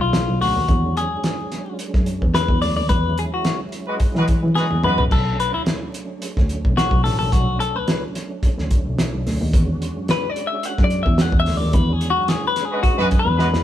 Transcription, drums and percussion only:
0.13 snare, closed hi-hat
0.42 snare, open hi-hat
0.68 kick, closed hi-hat
0.97 closed hi-hat
1.24 snare, closed hi-hat
1.52 snare, closed hi-hat
1.79 closed hi-hat
1.94 kick, snare
2.06 closed hi-hat
2.22 kick
2.34 snare, closed hi-hat
2.48 kick
2.62 snare, open hi-hat
2.89 kick, closed hi-hat
3.18 closed hi-hat
3.45 snare, closed hi-hat
3.72 closed hi-hat
4.00 kick, closed hi-hat
4.15 snare
4.28 kick, closed hi-hat
4.56 snare
4.71 high tom
4.83 mid tom
4.98 floor tom
5.11 kick, crash
5.40 closed hi-hat
5.66 snare, closed hi-hat
5.94 closed hi-hat
6.22 closed hi-hat
6.37 kick, snare
6.49 closed hi-hat
6.65 kick
6.78 snare, closed hi-hat
6.91 kick
7.05 snare, open hi-hat
7.32 kick, closed hi-hat
7.60 closed hi-hat
7.88 snare, closed hi-hat
8.15 snare, closed hi-hat
8.43 kick, closed hi-hat
8.59 snare
8.71 kick, closed hi-hat
8.99 snare, closed hi-hat
9.27 snare, open hi-hat
9.53 kick, closed hi-hat
9.82 closed hi-hat
10.08 snare, closed hi-hat
10.36 closed hi-hat
10.63 closed hi-hat
10.78 kick, snare
10.90 closed hi-hat
11.06 kick
11.18 snare, closed hi-hat
11.32 kick
11.46 snare, open hi-hat
11.73 kick, closed hi-hat
12.01 closed hi-hat
12.28 snare, closed hi-hat
12.56 snare, closed hi-hat
12.83 kick, closed hi-hat
12.99 snare
13.11 kick, closed hi-hat
13.39 snare
13.54 snare

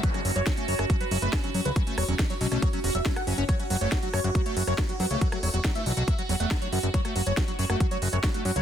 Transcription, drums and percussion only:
0.03 kick, closed hi-hat
0.14 cross-stick, closed hi-hat
0.25 open hi-hat
0.36 closed hi-hat
0.47 kick, snare, closed hi-hat
0.57 closed hi-hat
0.68 open hi-hat
0.79 cross-stick, closed hi-hat
0.90 kick, closed hi-hat
1.01 closed hi-hat
1.11 open hi-hat
1.22 closed hi-hat
1.33 kick, cross-stick, snare, closed hi-hat
1.44 closed hi-hat
1.54 open hi-hat
1.65 closed hi-hat
1.76 kick, closed hi-hat
1.87 closed hi-hat
1.98 cross-stick, open hi-hat
2.08 closed hi-hat
2.19 kick, snare, closed hi-hat
2.30 closed hi-hat
2.41 open hi-hat
2.52 cross-stick, closed hi-hat
2.62 kick, closed hi-hat
2.73 closed hi-hat
2.84 open hi-hat
2.95 closed hi-hat
3.06 kick, snare, closed hi-hat
3.16 cross-stick, closed hi-hat
3.27 open hi-hat
3.38 closed hi-hat
3.49 kick, cross-stick, closed hi-hat
3.60 closed hi-hat
3.70 open hi-hat
3.81 closed hi-hat
3.92 kick, snare, closed hi-hat
4.03 closed hi-hat
4.14 cross-stick, open hi-hat
4.24 closed hi-hat
4.35 kick, closed hi-hat
4.46 closed hi-hat
4.57 open hi-hat
4.67 cross-stick, closed hi-hat
4.78 kick, snare, closed hi-hat
4.89 closed hi-hat
5.00 open hi-hat
5.11 closed hi-hat
5.21 kick, closed hi-hat
5.32 cross-stick, closed hi-hat
5.43 open hi-hat
5.54 closed hi-hat
5.65 kick, snare, closed hi-hat
5.75 closed hi-hat
5.86 open hi-hat
5.97 closed hi-hat
6.08 kick, closed hi-hat
6.19 closed hi-hat
6.29 open hi-hat
6.40 closed hi-hat
6.51 kick, cross-stick, snare, closed hi-hat
6.62 closed hi-hat
6.73 open hi-hat
6.83 closed hi-hat
6.94 kick, closed hi-hat
7.05 cross-stick, closed hi-hat
7.16 open hi-hat
7.26 closed hi-hat
7.37 kick, snare, closed hi-hat
7.48 closed hi-hat
7.59 open hi-hat
7.70 cross-stick, closed hi-hat
7.80 kick, closed hi-hat
7.91 closed hi-hat
8.02 open hi-hat
8.13 closed hi-hat
8.24 kick, cross-stick, snare, closed hi-hat
8.34 closed hi-hat
8.45 open hi-hat
8.56 closed hi-hat

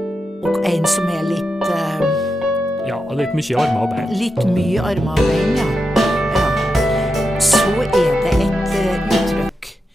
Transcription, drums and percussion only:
3.58 snare
3.97 high tom
4.37 mid tom
4.57 mid tom
4.77 floor tom
4.97 floor tom
5.16 kick, crash
5.56 closed hi-hat
5.96 snare, closed hi-hat, tambourine
6.36 kick, closed hi-hat
6.56 snare
6.75 kick, closed hi-hat
7.14 closed hi-hat
7.54 snare, closed hi-hat, tambourine
7.93 closed hi-hat
8.32 kick, closed hi-hat
8.71 closed hi-hat
9.10 snare, closed hi-hat, tambourine

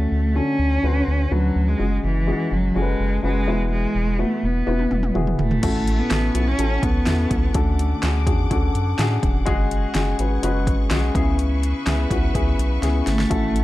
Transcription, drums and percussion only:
4.67 high tom
4.79 high tom
4.91 mid tom
5.03 mid tom
5.15 mid tom
5.27 mid tom
5.39 floor tom
5.51 floor tom
5.63 kick, closed hi-hat, crash
5.88 closed hi-hat
6.11 snare, clap, closed hi-hat
6.35 closed hi-hat
6.59 closed hi-hat
6.83 kick, closed hi-hat
7.07 snare, clap, closed hi-hat
7.31 kick, closed hi-hat
7.54 kick, closed hi-hat
7.79 closed hi-hat
8.03 snare, clap, closed hi-hat
8.27 kick, closed hi-hat
8.51 kick, closed hi-hat
8.75 closed hi-hat
8.99 snare, clap, closed hi-hat
9.23 kick, closed hi-hat
9.46 kick, closed hi-hat
9.71 closed hi-hat
9.95 snare, clap, closed hi-hat
10.19 closed hi-hat
10.43 closed hi-hat
10.67 kick, closed hi-hat
10.91 snare, clap, closed hi-hat
11.15 kick, closed hi-hat
11.39 closed hi-hat
11.63 closed hi-hat
11.87 snare, clap, closed hi-hat
12.11 kick, closed hi-hat
12.35 kick, closed hi-hat
12.59 closed hi-hat
12.83 snare, closed hi-hat
13.07 snare, closed hi-hat
13.19 snare
13.31 kick, closed hi-hat
13.56 closed hi-hat

